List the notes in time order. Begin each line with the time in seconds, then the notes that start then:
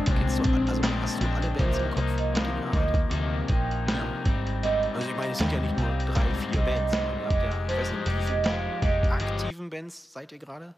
Already playing: D4
0.06 C2 A#2 G#3 C4 D4, kick, closed hi-hat
0.44 A#1 G#3 C4 D4, kick, closed hi-hat
0.67 closed hi-hat
0.82 A#2 G#3 C4 D4, snare, clap, closed hi-hat
1.20 A#1 G#3 C4 D4, closed hi-hat
1.42 closed hi-hat
1.58 C2 C3 F3 A#3 D#4 C5, kick, closed hi-hat
1.79 closed hi-hat
1.96 C2 F3 A#3 D#4, closed hi-hat
2.18 D#5, closed hi-hat
2.33 C3 F3 A#3 D#4, snare, closed hi-hat
2.71 D2 A#3 D#4 D#5, kick, snare, closed hi-hat
2.75 F3
2.94 kick, closed hi-hat
3.10 D2 C3 F3 A#3 D#4, closed hi-hat
3.48 A#1 F3 A#3 D#4 G5, kick, closed hi-hat
3.71 closed hi-hat
3.86 C3 F3 A#3 D#4, snare, closed hi-hat
4.25 G#1 G3 C4 D#4, kick, closed hi-hat
4.47 closed hi-hat
4.63 G#2 G3 C4 D#4 D#5, closed hi-hat
4.83 closed hi-hat
5.01 C4 D#4, closed hi-hat
5.05 G3
5.22 F5, closed hi-hat
5.39 D#2 G#2 G3 C4 G5, snare, closed hi-hat
5.43 D#4
5.78 C2 G3 C4 D#4 F5, closed hi-hat
6.00 closed hi-hat
6.15 G#2 G3 C4 D#4, kick, closed hi-hat
6.53 C2 C4 D#4 D#5, kick, closed hi-hat
6.57 G3
6.77 closed hi-hat
6.92 G#2 G3 C4 D#4 D#5, snare, closed hi-hat
7.30 F1 G#3 D#4 G4, kick, closed hi-hat
7.51 closed hi-hat
7.68 F3 G#3 D#4 G4 C5, closed hi-hat
7.89 closed hi-hat
8.06 F1 G#3 D#4 G4, closed hi-hat
8.27 D#5, closed hi-hat
8.44 F3 G#3 D#4 G4 F5, snare, closed hi-hat
8.82 F1 G#3 D#4 G4 D#5, kick, snare, closed hi-hat
9.03 kick, closed hi-hat
9.20 G1 F3 G#3 D#4 G4, closed hi-hat